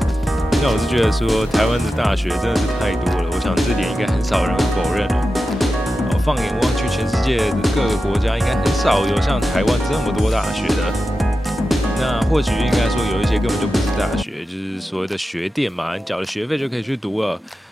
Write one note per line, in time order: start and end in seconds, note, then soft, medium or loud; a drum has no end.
0.00 0.11 D#1 loud
0.00 0.24 D#3 medium
0.00 0.24 A#3 medium
0.00 0.24 D#4 medium
0.00 0.24 G4 medium
0.00 0.24 C#5 loud
0.00 kick loud
0.00 closed hi-hat medium
0.14 closed hi-hat soft
0.27 0.36 D#1 medium
0.27 0.62 D#3 medium
0.27 0.62 A#3 medium
0.27 0.62 D#4 medium
0.27 0.62 G4 medium
0.27 0.62 D#5 loud
0.27 kick medium
0.27 open hi-hat medium
0.40 0.49 D#1 medium
0.40 closed hi-hat soft
0.52 0.62 D#1 loud
0.52 kick loud
0.52 snare loud
0.52 closed hi-hat medium
0.65 1.00 D#3 medium
0.65 1.00 A#3 medium
0.65 1.00 D#4 medium
0.65 1.00 G4 medium
0.65 1.00 D#5 medium
0.65 closed hi-hat soft
0.78 0.87 D#1 medium
0.78 open hi-hat medium
0.90 1.00 D#1 medium
0.90 closed hi-hat soft
1.03 1.12 D#1 loud
1.03 1.16 D#3 medium
1.03 1.16 A#3 medium
1.03 1.16 D#4 medium
1.03 1.16 G4 medium
1.03 1.16 D#5 medium
1.03 kick loud
1.03 closed hi-hat medium
1.16 closed hi-hat soft
1.29 1.38 D#1 medium
1.29 snare medium
1.29 open hi-hat loud
1.41 1.51 D#1 medium
1.41 closed hi-hat soft
1.54 1.63 A#1 loud
1.54 1.67 D#3 loud
1.54 1.67 A#3 medium
1.54 1.67 D#4 medium
1.54 1.67 G4 medium
1.54 1.67 D#5 loud
1.54 kick loud
1.54 snare loud
1.54 closed hi-hat medium
1.67 closed hi-hat soft
1.79 1.89 D#2 medium
1.79 open hi-hat medium
1.92 2.01 D#2 medium
1.92 closed hi-hat soft
2.05 2.14 B1 loud
2.05 kick loud
2.05 closed hi-hat medium
2.17 closed hi-hat soft
2.30 2.40 B1 medium
2.30 2.65 B2 medium
2.30 2.65 B3 medium
2.30 2.65 D#4 medium
2.30 2.65 F#4 medium
2.30 2.65 D#5 loud
2.30 open hi-hat loud
2.43 2.52 B1 medium
2.43 closed hi-hat soft
2.56 2.65 B1 loud
2.56 kick loud
2.56 snare loud
2.56 closed hi-hat medium
2.68 3.03 B2 medium
2.68 3.03 B3 medium
2.68 3.03 D#4 medium
2.68 3.03 F#4 medium
2.68 3.03 D#5 medium
2.68 closed hi-hat soft
2.81 2.90 B1 loud
2.81 open hi-hat medium
2.94 3.03 B1 medium
2.94 closed hi-hat soft
3.06 3.16 B1 loud
3.06 3.20 B2 medium
3.06 3.20 B3 medium
3.06 3.20 D#4 medium
3.06 3.20 F#4 medium
3.06 3.20 G#5 medium
3.06 kick loud
3.06 closed hi-hat medium
3.19 closed hi-hat soft
3.32 3.41 B1 loud
3.32 3.45 B2 medium
3.32 3.45 B3 medium
3.32 3.45 D#4 medium
3.32 3.45 F#4 medium
3.32 3.45 D#5 medium
3.32 open hi-hat loud
3.45 3.54 B1 medium
3.45 closed hi-hat soft
3.45 high tom medium
3.57 3.67 B1 loud
3.57 kick loud
3.57 snare loud
3.57 closed hi-hat medium
3.70 4.31 B2 medium
3.70 4.31 B3 medium
3.70 4.31 D#4 medium
3.70 4.31 F#4 medium
3.70 4.31 C#5 loud
3.70 closed hi-hat soft
3.70 high tom medium
3.83 3.92 B1 medium
3.83 open hi-hat medium
3.95 4.05 B1 medium
3.95 closed hi-hat soft
4.08 4.17 B1 loud
4.08 kick loud
4.08 closed hi-hat medium
4.21 closed hi-hat soft
4.33 4.43 B1 medium
4.33 4.69 B2 medium
4.33 4.69 B3 medium
4.33 4.69 D#4 medium
4.33 4.69 F#4 medium
4.33 4.69 D#5 loud
4.33 kick medium
4.33 open hi-hat loud
4.46 4.56 B1 medium
4.46 closed hi-hat soft
4.46 high tom medium
4.59 4.68 B1 loud
4.59 kick loud
4.59 snare loud
4.59 closed hi-hat medium
4.72 5.07 B2 medium
4.72 5.07 B3 medium
4.72 5.07 D#4 medium
4.72 5.07 F#4 medium
4.72 5.07 D#5 medium
4.72 closed hi-hat soft
4.84 4.94 B1 medium
4.84 open hi-hat medium
4.97 5.06 B1 medium
4.97 closed hi-hat soft
5.10 5.19 B1 loud
5.10 5.23 B2 medium
5.10 5.23 B3 medium
5.10 5.23 D#4 medium
5.10 5.23 F#4 medium
5.10 5.23 G#5 medium
5.10 kick loud
5.10 closed hi-hat medium
5.22 closed hi-hat soft
5.22 high tom medium
5.35 5.45 B1 medium
5.35 5.49 B2 medium
5.35 5.49 B3 medium
5.35 5.49 D#4 medium
5.35 5.49 F#4 medium
5.35 5.49 D#5 medium
5.35 snare medium
5.35 open hi-hat loud
5.48 5.57 B1 medium
5.48 high tom medium
5.61 5.70 B1 loud
5.61 kick loud
5.61 snare loud
5.61 closed hi-hat medium
5.73 6.10 B2 medium
5.73 6.10 B3 medium
5.73 6.10 D#4 medium
5.73 6.10 F#4 medium
5.73 6.10 C#5 loud
5.73 closed hi-hat soft
5.86 5.95 B1 medium
5.86 open hi-hat medium
5.99 6.08 B1 medium
5.99 closed hi-hat soft
5.99 high tom medium
6.12 6.21 F#1 loud
6.12 kick loud
6.12 closed hi-hat medium
6.24 closed hi-hat soft
6.37 6.46 F#1 medium
6.37 6.72 A#3 medium
6.37 6.72 C#4 medium
6.37 6.72 F#4 medium
6.37 6.72 C#5 loud
6.37 open hi-hat loud
6.50 6.59 F#1 medium
6.50 closed hi-hat soft
6.62 6.72 F#1 loud
6.62 kick loud
6.62 snare loud
6.62 closed hi-hat medium
6.75 7.10 A#3 medium
6.75 7.10 C#4 medium
6.75 7.10 F#4 medium
6.75 7.10 C#5 medium
6.75 closed hi-hat soft
6.88 6.97 F#1 loud
6.88 open hi-hat loud
7.00 7.10 F#1 medium
7.00 closed hi-hat soft
7.13 7.23 F#1 loud
7.13 7.27 A#3 medium
7.13 7.27 C#4 medium
7.13 7.27 F#4 medium
7.13 7.27 E5 medium
7.13 kick loud
7.13 closed hi-hat medium
7.26 closed hi-hat soft
7.39 7.48 F#1 loud
7.39 7.52 A#3 medium
7.39 7.52 C#4 medium
7.39 7.52 F#4 medium
7.39 7.52 C#5 medium
7.39 open hi-hat loud
7.51 7.61 F#1 medium
7.51 closed hi-hat soft
7.51 high tom medium
7.64 7.73 F#1 loud
7.64 kick loud
7.64 snare loud
7.64 closed hi-hat medium
7.77 8.37 A#3 medium
7.77 8.37 C#4 medium
7.77 8.37 F#4 medium
7.77 8.37 A#4 loud
7.77 closed hi-hat soft
7.77 high tom medium
7.89 7.99 F#1 medium
7.89 open hi-hat medium
8.02 8.12 F#1 medium
8.02 closed hi-hat soft
8.15 8.24 F#1 loud
8.15 kick loud
8.15 closed hi-hat medium
8.28 closed hi-hat soft
8.40 8.50 F#1 medium
8.40 8.75 A#3 medium
8.40 8.75 C#4 medium
8.40 8.75 F#4 medium
8.40 8.75 C#5 loud
8.40 kick medium
8.40 open hi-hat loud
8.53 8.62 F#1 medium
8.53 closed hi-hat soft
8.53 high tom medium
8.66 8.75 F#1 loud
8.66 kick loud
8.66 snare loud
8.66 closed hi-hat medium
8.78 9.14 A#3 medium
8.78 9.14 C#4 medium
8.78 9.14 F#4 medium
8.78 9.14 C#5 medium
8.78 closed hi-hat soft
8.91 9.01 F#1 medium
8.91 open hi-hat loud
9.04 9.13 F#1 medium
9.04 closed hi-hat soft
9.17 9.26 F#1 loud
9.17 9.30 A#3 medium
9.17 9.30 C#4 medium
9.17 9.30 F#4 medium
9.17 9.30 E5 medium
9.17 kick loud
9.17 closed hi-hat medium
9.29 closed hi-hat soft
9.29 high tom medium
9.42 9.51 F#1 medium
9.42 9.55 A#3 medium
9.42 9.55 C#4 medium
9.42 9.55 F#4 medium
9.42 9.55 C#5 medium
9.42 snare medium
9.42 open hi-hat loud
9.55 9.64 F#1 medium
9.55 closed hi-hat soft
9.55 high tom medium
9.67 9.77 F#1 loud
9.67 kick loud
9.67 snare loud
9.67 closed hi-hat medium
9.80 10.17 A#3 medium
9.80 10.17 C#4 medium
9.80 10.17 F#4 medium
9.80 10.17 A#4 loud
9.80 closed hi-hat soft
9.93 10.02 F#1 medium
9.93 open hi-hat loud
10.06 10.15 F#1 medium
10.06 closed hi-hat soft
10.06 high tom medium
10.18 10.28 G#1 loud
10.18 kick loud
10.18 closed hi-hat loud
10.18 crash medium
10.31 closed hi-hat soft
10.44 10.53 G#1 medium
10.44 10.79 G#2 medium
10.44 10.79 B3 medium
10.44 10.79 D#4 medium
10.44 10.79 G#4 medium
10.44 10.79 D#5 loud
10.44 open hi-hat loud
10.56 10.66 G#1 medium
10.56 closed hi-hat soft
10.69 10.78 G#1 loud
10.69 kick loud
10.69 snare loud
10.69 closed hi-hat medium
10.82 11.17 G#2 medium
10.82 11.17 B3 medium
10.82 11.17 D#4 medium
10.82 11.17 G#4 medium
10.82 11.17 D#5 medium
10.82 closed hi-hat soft
10.95 11.04 G#1 loud
10.95 open hi-hat medium
11.07 11.17 G#1 medium
11.07 closed hi-hat soft
11.20 11.29 G#1 loud
11.20 11.33 G#2 medium
11.20 11.33 B3 medium
11.20 11.33 D#4 medium
11.20 11.33 G#4 medium
11.20 11.33 G#5 medium
11.20 kick loud
11.20 closed hi-hat medium
11.33 closed hi-hat soft
11.45 11.55 G#1 medium
11.45 11.59 G#2 medium
11.45 11.59 B3 medium
11.45 11.59 D#4 medium
11.45 11.59 G#4 medium
11.45 11.59 D#5 medium
11.45 open hi-hat loud
11.58 11.68 G#1 medium
11.58 closed hi-hat soft
11.58 high tom medium
11.71 11.80 G#1 loud
11.71 kick loud
11.71 snare loud
11.71 closed hi-hat loud
11.84 12.44 G#2 medium
11.84 12.44 B3 medium
11.84 12.44 D#4 medium
11.84 12.44 G#4 medium
11.84 12.44 C#5 loud
11.84 closed hi-hat soft
11.84 high tom medium
11.96 12.06 G#1 medium
11.96 open hi-hat loud
12.09 12.18 G#1 medium
12.09 closed hi-hat soft
12.22 12.31 G#1 loud
12.22 kick loud
12.22 closed hi-hat loud
12.35 closed hi-hat soft
12.47 12.56 G#1 medium
12.47 12.82 G#2 medium
12.47 12.82 B3 medium
12.47 12.82 D#4 medium
12.47 12.82 G#4 medium
12.47 12.82 D#5 loud
12.47 kick medium
12.47 open hi-hat loud
12.60 12.69 G#1 medium
12.60 closed hi-hat soft
12.60 high tom medium
12.73 12.82 G#1 loud
12.73 kick loud
12.73 snare loud
12.73 closed hi-hat medium
12.85 13.20 G#2 medium
12.85 13.20 B3 medium
12.85 13.20 D#4 medium
12.85 13.20 G#4 medium
12.85 13.20 D#5 medium
12.85 closed hi-hat soft
12.98 13.07 G#1 medium
12.98 open hi-hat loud
13.11 13.20 G#1 medium
13.11 closed hi-hat soft
13.23 13.33 G#1 loud
13.23 13.37 G#2 medium
13.23 13.37 B3 medium
13.23 13.37 D#4 medium
13.23 13.37 G#4 medium
13.23 13.37 G#5 medium
13.23 kick loud
13.23 closed hi-hat loud
13.36 closed hi-hat soft
13.36 high tom medium
13.49 13.58 G#1 medium
13.49 13.62 G#2 medium
13.49 13.62 B3 medium
13.49 13.62 D#4 medium
13.49 13.62 G#4 medium
13.49 13.62 D#5 medium
13.49 snare medium
13.49 open hi-hat loud
13.62 13.71 G#1 medium
13.62 closed hi-hat soft
13.62 high tom medium
13.74 13.84 G#1 loud
13.74 kick loud
13.74 snare loud
13.74 closed hi-hat loud
13.87 14.23 G#2 medium
13.87 14.23 B3 medium
13.87 14.23 D#4 medium
13.87 14.23 G#4 medium
13.87 14.23 C#5 loud
13.87 closed hi-hat soft
14.00 14.09 G#1 medium
14.00 open hi-hat medium
14.12 14.22 G#1 medium
14.12 closed hi-hat soft
14.12 high tom medium